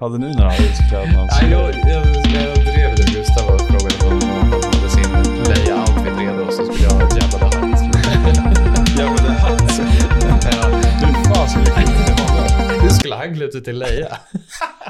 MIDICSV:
0, 0, Header, 1, 6, 480
1, 0, Start_track
1, 0, Key_signature, -2, "major"
1, 0, Tempo, 413793
1, 203, Time_signature, 4, 2, 24, 8
1, 15101, End_track
2, 0, Start_track
2, 0, Title_t, "Synth texture"
2, 0, Program_c, 0, 99
2, 206, Note_on_c, 0, 79, 73
2, 6925, Note_off_c, 0, 79, 0
2, 7882, Note_on_c, 0, 79, 77
2, 15101, Note_off_c, 0, 79, 0
2, 15101, End_track
3, 0, Start_track
3, 0, Title_t, "Ambient pad"
3, 0, Program_c, 1, 92
3, 4044, Note_on_c, 1, 55, 68
3, 4231, Note_on_c, 1, 62, 79
3, 4297, Note_on_c, 1, 65, 73
3, 4538, Note_on_c, 1, 70, 83
3, 6922, Note_off_c, 1, 65, 0
3, 6922, Note_off_c, 1, 70, 0
3, 6924, Note_off_c, 1, 55, 0
3, 6924, Note_off_c, 1, 62, 0
3, 7880, Note_on_c, 1, 58, 78
3, 9076, Note_on_c, 1, 69, 76
3, 9610, Note_on_c, 1, 74, 84
3, 11722, Note_on_c, 1, 55, 81
3, 11723, Note_off_c, 1, 69, 0
3, 12254, Note_on_c, 1, 77, 83
3, 12275, Note_on_c, 1, 67, 83
3, 12523, Note_off_c, 1, 74, 0
3, 12789, Note_off_c, 1, 58, 0
3, 12813, Note_on_c, 1, 70, 68
3, 15101, Note_off_c, 1, 55, 0
3, 15101, Note_off_c, 1, 67, 0
3, 15101, Note_off_c, 1, 70, 0
3, 15101, Note_off_c, 1, 77, 0
3, 15101, End_track
4, 0, Start_track
4, 0, Title_t, "Synth arpeggio sound"
4, 0, Program_c, 2, 84
4, 4044, Note_on_c, 2, 70, 92
4, 4141, Note_off_c, 2, 70, 0
4, 4164, Note_on_c, 2, 65, 97
4, 4261, Note_off_c, 2, 65, 0
4, 4284, Note_on_c, 2, 58, 97
4, 4342, Note_off_c, 2, 58, 0
4, 4524, Note_on_c, 2, 58, 98
4, 4582, Note_off_c, 2, 58, 0
4, 4644, Note_on_c, 2, 70, 98
4, 4741, Note_off_c, 2, 70, 0
4, 4764, Note_on_c, 2, 65, 104
4, 4861, Note_off_c, 2, 65, 0
4, 4884, Note_on_c, 2, 58, 102
4, 4942, Note_off_c, 2, 58, 0
4, 5124, Note_on_c, 2, 58, 99
4, 5182, Note_off_c, 2, 58, 0
4, 5245, Note_on_c, 2, 70, 99
4, 5341, Note_off_c, 2, 70, 0
4, 5365, Note_on_c, 2, 65, 101
4, 5462, Note_off_c, 2, 65, 0
4, 5484, Note_on_c, 2, 58, 93
4, 5542, Note_off_c, 2, 58, 0
4, 5723, Note_on_c, 2, 58, 99
4, 5782, Note_off_c, 2, 58, 0
4, 5843, Note_on_c, 2, 70, 100
4, 5941, Note_off_c, 2, 70, 0
4, 5963, Note_on_c, 2, 65, 99
4, 6060, Note_off_c, 2, 65, 0
4, 6083, Note_on_c, 2, 58, 94
4, 6142, Note_off_c, 2, 58, 0
4, 6323, Note_on_c, 2, 58, 97
4, 6382, Note_off_c, 2, 58, 0
4, 6442, Note_on_c, 2, 70, 96
4, 6540, Note_off_c, 2, 70, 0
4, 6562, Note_on_c, 2, 65, 95
4, 6660, Note_off_c, 2, 65, 0
4, 6682, Note_on_c, 2, 58, 103
4, 6741, Note_off_c, 2, 58, 0
4, 6922, Note_on_c, 2, 58, 99
4, 6981, Note_off_c, 2, 58, 0
4, 7043, Note_on_c, 2, 70, 98
4, 7140, Note_off_c, 2, 70, 0
4, 7163, Note_on_c, 2, 70, 72
4, 7261, Note_off_c, 2, 70, 0
4, 7282, Note_on_c, 2, 58, 72
4, 7380, Note_off_c, 2, 58, 0
4, 7523, Note_on_c, 2, 70, 74
4, 7582, Note_off_c, 2, 70, 0
4, 7643, Note_on_c, 2, 58, 103
4, 7741, Note_off_c, 2, 58, 0
4, 7761, Note_on_c, 2, 58, 78
4, 7860, Note_off_c, 2, 58, 0
4, 8001, Note_on_c, 2, 58, 97
4, 8061, Note_off_c, 2, 58, 0
4, 8122, Note_on_c, 2, 70, 102
4, 8220, Note_off_c, 2, 70, 0
4, 8241, Note_on_c, 2, 65, 97
4, 8340, Note_off_c, 2, 65, 0
4, 8362, Note_on_c, 2, 58, 100
4, 8421, Note_off_c, 2, 58, 0
4, 8602, Note_on_c, 2, 58, 102
4, 8661, Note_off_c, 2, 58, 0
4, 8723, Note_on_c, 2, 70, 99
4, 8821, Note_off_c, 2, 70, 0
4, 8842, Note_on_c, 2, 65, 97
4, 8940, Note_off_c, 2, 65, 0
4, 8963, Note_on_c, 2, 58, 99
4, 9022, Note_off_c, 2, 58, 0
4, 9203, Note_on_c, 2, 58, 98
4, 9262, Note_off_c, 2, 58, 0
4, 9323, Note_on_c, 2, 70, 94
4, 9420, Note_off_c, 2, 70, 0
4, 9443, Note_on_c, 2, 65, 101
4, 9541, Note_off_c, 2, 65, 0
4, 9563, Note_on_c, 2, 58, 103
4, 9622, Note_off_c, 2, 58, 0
4, 9803, Note_on_c, 2, 58, 96
4, 9862, Note_off_c, 2, 58, 0
4, 9922, Note_on_c, 2, 70, 98
4, 10020, Note_off_c, 2, 70, 0
4, 10042, Note_on_c, 2, 65, 100
4, 10140, Note_off_c, 2, 65, 0
4, 10162, Note_on_c, 2, 58, 98
4, 10221, Note_off_c, 2, 58, 0
4, 10401, Note_on_c, 2, 58, 98
4, 10461, Note_off_c, 2, 58, 0
4, 10521, Note_on_c, 2, 70, 103
4, 10620, Note_off_c, 2, 70, 0
4, 10641, Note_on_c, 2, 65, 97
4, 10740, Note_off_c, 2, 65, 0
4, 10761, Note_on_c, 2, 58, 101
4, 10821, Note_off_c, 2, 58, 0
4, 11003, Note_on_c, 2, 58, 96
4, 11062, Note_off_c, 2, 58, 0
4, 11122, Note_on_c, 2, 70, 93
4, 11220, Note_off_c, 2, 70, 0
4, 11243, Note_on_c, 2, 65, 103
4, 11341, Note_off_c, 2, 65, 0
4, 11364, Note_on_c, 2, 58, 102
4, 11422, Note_off_c, 2, 58, 0
4, 11603, Note_on_c, 2, 58, 100
4, 11662, Note_off_c, 2, 58, 0
4, 11724, Note_on_c, 2, 70, 100
4, 11821, Note_off_c, 2, 70, 0
4, 11844, Note_on_c, 2, 65, 91
4, 11941, Note_off_c, 2, 65, 0
4, 11964, Note_on_c, 2, 58, 99
4, 12022, Note_off_c, 2, 58, 0
4, 12203, Note_on_c, 2, 58, 99
4, 12262, Note_off_c, 2, 58, 0
4, 12325, Note_on_c, 2, 70, 99
4, 12422, Note_off_c, 2, 70, 0
4, 12444, Note_on_c, 2, 65, 101
4, 12541, Note_off_c, 2, 65, 0
4, 12564, Note_on_c, 2, 58, 101
4, 12622, Note_off_c, 2, 58, 0
4, 12804, Note_on_c, 2, 58, 102
4, 12862, Note_off_c, 2, 58, 0
4, 12924, Note_on_c, 2, 70, 98
4, 13021, Note_off_c, 2, 70, 0
4, 13044, Note_on_c, 2, 65, 98
4, 13141, Note_off_c, 2, 65, 0
4, 13164, Note_on_c, 2, 58, 95
4, 13222, Note_off_c, 2, 58, 0
4, 13404, Note_on_c, 2, 58, 101
4, 13462, Note_off_c, 2, 58, 0
4, 13524, Note_on_c, 2, 70, 103
4, 13621, Note_off_c, 2, 70, 0
4, 13644, Note_on_c, 2, 65, 98
4, 13741, Note_off_c, 2, 65, 0
4, 13764, Note_on_c, 2, 58, 94
4, 13822, Note_off_c, 2, 58, 0
4, 14005, Note_on_c, 2, 58, 96
4, 14063, Note_off_c, 2, 58, 0
4, 14126, Note_on_c, 2, 70, 95
4, 14222, Note_off_c, 2, 70, 0
4, 14245, Note_on_c, 2, 65, 95
4, 14342, Note_off_c, 2, 65, 0
4, 14365, Note_on_c, 2, 58, 101
4, 14423, Note_off_c, 2, 58, 0
4, 14605, Note_on_c, 2, 58, 100
4, 14663, Note_off_c, 2, 58, 0
4, 14724, Note_on_c, 2, 70, 102
4, 14821, Note_off_c, 2, 70, 0
4, 14844, Note_on_c, 2, 70, 74
4, 14941, Note_off_c, 2, 70, 0
4, 14964, Note_on_c, 2, 58, 72
4, 15061, Note_off_c, 2, 58, 0
4, 15101, End_track
5, 0, Start_track
5, 0, Title_t, "Analog synth bass"
5, 0, Program_c, 3, 38
5, 7883, Note_on_c, 3, 34, 100
5, 8177, Note_off_c, 3, 34, 0
5, 8242, Note_on_c, 3, 29, 95
5, 8322, Note_off_c, 3, 29, 0
5, 9202, Note_on_c, 3, 46, 80
5, 9282, Note_off_c, 3, 46, 0
5, 9562, Note_on_c, 3, 38, 96
5, 9720, Note_off_c, 3, 38, 0
5, 9801, Note_on_c, 3, 34, 94
5, 10097, Note_off_c, 3, 34, 0
5, 10162, Note_on_c, 3, 29, 92
5, 10242, Note_off_c, 3, 29, 0
5, 11122, Note_on_c, 3, 46, 83
5, 11201, Note_off_c, 3, 46, 0
5, 11481, Note_on_c, 3, 38, 96
5, 11640, Note_off_c, 3, 38, 0
5, 11721, Note_on_c, 3, 31, 95
5, 12017, Note_off_c, 3, 31, 0
5, 12081, Note_on_c, 3, 26, 91
5, 12161, Note_off_c, 3, 26, 0
5, 13041, Note_on_c, 3, 43, 83
5, 13121, Note_off_c, 3, 43, 0
5, 13401, Note_on_c, 3, 36, 103
5, 13560, Note_off_c, 3, 36, 0
5, 13641, Note_on_c, 3, 31, 94
5, 13937, Note_off_c, 3, 31, 0
5, 14001, Note_on_c, 3, 26, 95
5, 14081, Note_off_c, 3, 26, 0
5, 14963, Note_on_c, 3, 43, 80
5, 15042, Note_off_c, 3, 43, 0
5, 15101, End_track
6, 0, Start_track
6, 0, Title_t, "Drums"
6, 323, Note_on_c, 9, 42, 46
6, 439, Note_off_c, 9, 42, 0
6, 442, Note_on_c, 9, 36, 91
6, 558, Note_off_c, 9, 36, 0
6, 562, Note_on_c, 9, 42, 63
6, 678, Note_off_c, 9, 42, 0
6, 682, Note_on_c, 9, 36, 104
6, 683, Note_on_c, 9, 38, 103
6, 798, Note_off_c, 9, 36, 0
6, 799, Note_off_c, 9, 38, 0
6, 922, Note_on_c, 9, 36, 97
6, 1038, Note_off_c, 9, 36, 0
6, 1043, Note_on_c, 9, 42, 63
6, 1159, Note_off_c, 9, 42, 0
6, 1282, Note_on_c, 9, 36, 92
6, 1398, Note_off_c, 9, 36, 0
6, 1522, Note_on_c, 9, 36, 47
6, 1522, Note_on_c, 9, 42, 62
6, 1562, Note_off_c, 9, 36, 0
6, 1562, Note_on_c, 9, 36, 52
6, 1602, Note_off_c, 9, 36, 0
6, 1602, Note_on_c, 9, 36, 64
6, 1638, Note_off_c, 9, 42, 0
6, 1642, Note_off_c, 9, 36, 0
6, 1642, Note_on_c, 9, 36, 75
6, 1642, Note_on_c, 9, 38, 111
6, 1682, Note_off_c, 9, 36, 0
6, 1682, Note_on_c, 9, 36, 84
6, 1722, Note_off_c, 9, 36, 0
6, 1722, Note_on_c, 9, 36, 91
6, 1758, Note_off_c, 9, 38, 0
6, 1762, Note_off_c, 9, 36, 0
6, 1762, Note_on_c, 9, 36, 94
6, 1878, Note_off_c, 9, 36, 0
6, 2002, Note_on_c, 9, 42, 65
6, 2118, Note_off_c, 9, 42, 0
6, 2122, Note_on_c, 9, 36, 98
6, 2238, Note_off_c, 9, 36, 0
6, 2242, Note_on_c, 9, 42, 48
6, 2358, Note_off_c, 9, 42, 0
6, 2362, Note_on_c, 9, 36, 102
6, 2478, Note_off_c, 9, 36, 0
6, 2482, Note_on_c, 9, 42, 65
6, 2598, Note_off_c, 9, 42, 0
6, 2602, Note_on_c, 9, 36, 98
6, 2602, Note_on_c, 9, 38, 101
6, 2662, Note_off_c, 9, 38, 0
6, 2662, Note_on_c, 9, 38, 87
6, 2718, Note_off_c, 9, 36, 0
6, 2722, Note_off_c, 9, 38, 0
6, 2722, Note_on_c, 9, 38, 71
6, 2722, Note_on_c, 9, 42, 50
6, 2783, Note_off_c, 9, 38, 0
6, 2783, Note_on_c, 9, 38, 57
6, 2838, Note_off_c, 9, 42, 0
6, 2899, Note_off_c, 9, 38, 0
6, 2962, Note_on_c, 9, 36, 103
6, 2962, Note_on_c, 9, 42, 63
6, 3078, Note_off_c, 9, 36, 0
6, 3078, Note_off_c, 9, 42, 0
6, 3202, Note_on_c, 9, 36, 107
6, 3318, Note_off_c, 9, 36, 0
6, 3442, Note_on_c, 9, 36, 93
6, 3442, Note_on_c, 9, 42, 59
6, 3503, Note_off_c, 9, 42, 0
6, 3503, Note_on_c, 9, 42, 51
6, 3558, Note_off_c, 9, 36, 0
6, 3563, Note_off_c, 9, 42, 0
6, 3563, Note_on_c, 9, 38, 114
6, 3563, Note_on_c, 9, 42, 40
6, 3623, Note_off_c, 9, 42, 0
6, 3623, Note_on_c, 9, 42, 33
6, 3679, Note_off_c, 9, 38, 0
6, 3739, Note_off_c, 9, 42, 0
6, 3803, Note_on_c, 9, 36, 103
6, 3919, Note_off_c, 9, 36, 0
6, 3923, Note_on_c, 9, 42, 66
6, 4039, Note_off_c, 9, 42, 0
6, 4043, Note_on_c, 9, 36, 118
6, 4159, Note_off_c, 9, 36, 0
6, 4163, Note_on_c, 9, 42, 48
6, 4279, Note_off_c, 9, 42, 0
6, 4283, Note_on_c, 9, 36, 101
6, 4399, Note_off_c, 9, 36, 0
6, 4403, Note_on_c, 9, 42, 61
6, 4519, Note_off_c, 9, 42, 0
6, 4522, Note_on_c, 9, 38, 110
6, 4638, Note_off_c, 9, 38, 0
6, 4643, Note_on_c, 9, 36, 96
6, 4643, Note_on_c, 9, 42, 47
6, 4759, Note_off_c, 9, 36, 0
6, 4759, Note_off_c, 9, 42, 0
6, 4883, Note_on_c, 9, 42, 63
6, 4999, Note_off_c, 9, 42, 0
6, 5123, Note_on_c, 9, 36, 102
6, 5239, Note_off_c, 9, 36, 0
6, 5363, Note_on_c, 9, 42, 64
6, 5479, Note_off_c, 9, 42, 0
6, 5483, Note_on_c, 9, 36, 100
6, 5483, Note_on_c, 9, 38, 115
6, 5599, Note_off_c, 9, 36, 0
6, 5599, Note_off_c, 9, 38, 0
6, 5723, Note_on_c, 9, 36, 114
6, 5839, Note_off_c, 9, 36, 0
6, 5843, Note_on_c, 9, 42, 62
6, 5959, Note_off_c, 9, 42, 0
6, 5962, Note_on_c, 9, 36, 101
6, 6078, Note_off_c, 9, 36, 0
6, 6084, Note_on_c, 9, 42, 46
6, 6200, Note_off_c, 9, 42, 0
6, 6322, Note_on_c, 9, 36, 45
6, 6323, Note_on_c, 9, 42, 63
6, 6352, Note_off_c, 9, 36, 0
6, 6352, Note_on_c, 9, 36, 51
6, 6382, Note_off_c, 9, 36, 0
6, 6382, Note_on_c, 9, 36, 56
6, 6412, Note_off_c, 9, 36, 0
6, 6412, Note_on_c, 9, 36, 66
6, 6439, Note_off_c, 9, 42, 0
6, 6442, Note_off_c, 9, 36, 0
6, 6442, Note_on_c, 9, 36, 73
6, 6443, Note_on_c, 9, 38, 118
6, 6472, Note_off_c, 9, 36, 0
6, 6472, Note_on_c, 9, 36, 74
6, 6502, Note_off_c, 9, 36, 0
6, 6502, Note_on_c, 9, 36, 86
6, 6532, Note_off_c, 9, 36, 0
6, 6532, Note_on_c, 9, 36, 89
6, 6559, Note_off_c, 9, 38, 0
6, 6563, Note_on_c, 9, 42, 46
6, 6648, Note_off_c, 9, 36, 0
6, 6679, Note_off_c, 9, 42, 0
6, 6802, Note_on_c, 9, 36, 100
6, 6802, Note_on_c, 9, 42, 63
6, 6918, Note_off_c, 9, 36, 0
6, 6918, Note_off_c, 9, 42, 0
6, 8002, Note_on_c, 9, 42, 52
6, 8118, Note_off_c, 9, 42, 0
6, 8122, Note_on_c, 9, 36, 91
6, 8238, Note_off_c, 9, 36, 0
6, 8242, Note_on_c, 9, 42, 70
6, 8358, Note_off_c, 9, 42, 0
6, 8362, Note_on_c, 9, 36, 112
6, 8362, Note_on_c, 9, 38, 105
6, 8478, Note_off_c, 9, 36, 0
6, 8478, Note_off_c, 9, 38, 0
6, 8482, Note_on_c, 9, 42, 53
6, 8598, Note_off_c, 9, 42, 0
6, 8602, Note_on_c, 9, 36, 103
6, 8718, Note_off_c, 9, 36, 0
6, 8722, Note_on_c, 9, 42, 66
6, 8838, Note_off_c, 9, 42, 0
6, 8962, Note_on_c, 9, 36, 95
6, 9078, Note_off_c, 9, 36, 0
6, 9201, Note_on_c, 9, 42, 65
6, 9202, Note_on_c, 9, 36, 103
6, 9317, Note_off_c, 9, 42, 0
6, 9318, Note_off_c, 9, 36, 0
6, 9321, Note_on_c, 9, 38, 108
6, 9437, Note_off_c, 9, 38, 0
6, 9442, Note_on_c, 9, 36, 97
6, 9558, Note_off_c, 9, 36, 0
6, 9682, Note_on_c, 9, 42, 69
6, 9798, Note_off_c, 9, 42, 0
6, 9802, Note_on_c, 9, 36, 103
6, 9918, Note_off_c, 9, 36, 0
6, 9922, Note_on_c, 9, 42, 50
6, 10038, Note_off_c, 9, 42, 0
6, 10042, Note_on_c, 9, 36, 108
6, 10158, Note_off_c, 9, 36, 0
6, 10162, Note_on_c, 9, 42, 69
6, 10278, Note_off_c, 9, 42, 0
6, 10281, Note_on_c, 9, 38, 117
6, 10282, Note_on_c, 9, 36, 103
6, 10397, Note_off_c, 9, 38, 0
6, 10398, Note_off_c, 9, 36, 0
6, 10401, Note_on_c, 9, 42, 52
6, 10517, Note_off_c, 9, 42, 0
6, 10642, Note_on_c, 9, 36, 108
6, 10642, Note_on_c, 9, 42, 69
6, 10758, Note_off_c, 9, 36, 0
6, 10758, Note_off_c, 9, 42, 0
6, 10882, Note_on_c, 9, 36, 117
6, 10998, Note_off_c, 9, 36, 0
6, 11122, Note_on_c, 9, 36, 100
6, 11122, Note_on_c, 9, 42, 66
6, 11238, Note_off_c, 9, 36, 0
6, 11238, Note_off_c, 9, 42, 0
6, 11242, Note_on_c, 9, 38, 112
6, 11358, Note_off_c, 9, 38, 0
6, 11482, Note_on_c, 9, 36, 101
6, 11598, Note_off_c, 9, 36, 0
6, 11602, Note_on_c, 9, 42, 65
6, 11718, Note_off_c, 9, 42, 0
6, 11722, Note_on_c, 9, 36, 122
6, 11838, Note_off_c, 9, 36, 0
6, 11842, Note_on_c, 9, 42, 49
6, 11958, Note_off_c, 9, 42, 0
6, 11962, Note_on_c, 9, 36, 104
6, 12078, Note_off_c, 9, 36, 0
6, 12082, Note_on_c, 9, 42, 64
6, 12198, Note_off_c, 9, 42, 0
6, 12202, Note_on_c, 9, 38, 116
6, 12318, Note_off_c, 9, 38, 0
6, 12322, Note_on_c, 9, 36, 98
6, 12322, Note_on_c, 9, 42, 51
6, 12438, Note_off_c, 9, 36, 0
6, 12438, Note_off_c, 9, 42, 0
6, 12561, Note_on_c, 9, 42, 62
6, 12562, Note_on_c, 9, 36, 116
6, 12677, Note_off_c, 9, 42, 0
6, 12678, Note_off_c, 9, 36, 0
6, 12801, Note_on_c, 9, 36, 103
6, 12917, Note_off_c, 9, 36, 0
6, 13042, Note_on_c, 9, 42, 64
6, 13158, Note_off_c, 9, 42, 0
6, 13161, Note_on_c, 9, 36, 105
6, 13161, Note_on_c, 9, 38, 118
6, 13277, Note_off_c, 9, 36, 0
6, 13277, Note_off_c, 9, 38, 0
6, 13402, Note_on_c, 9, 36, 122
6, 13518, Note_off_c, 9, 36, 0
6, 13522, Note_on_c, 9, 42, 67
6, 13638, Note_off_c, 9, 42, 0
6, 13642, Note_on_c, 9, 36, 102
6, 13758, Note_off_c, 9, 36, 0
6, 13763, Note_on_c, 9, 42, 47
6, 13879, Note_off_c, 9, 42, 0
6, 14002, Note_on_c, 9, 36, 100
6, 14002, Note_on_c, 9, 42, 61
6, 14118, Note_off_c, 9, 36, 0
6, 14118, Note_off_c, 9, 42, 0
6, 14122, Note_on_c, 9, 38, 115
6, 14238, Note_off_c, 9, 38, 0
6, 14242, Note_on_c, 9, 36, 111
6, 14242, Note_on_c, 9, 42, 50
6, 14358, Note_off_c, 9, 36, 0
6, 14358, Note_off_c, 9, 42, 0
6, 14482, Note_on_c, 9, 36, 101
6, 14482, Note_on_c, 9, 42, 63
6, 14598, Note_off_c, 9, 36, 0
6, 14598, Note_off_c, 9, 42, 0
6, 14842, Note_on_c, 9, 36, 106
6, 14958, Note_off_c, 9, 36, 0
6, 14963, Note_on_c, 9, 42, 60
6, 15079, Note_off_c, 9, 42, 0
6, 15101, End_track
0, 0, End_of_file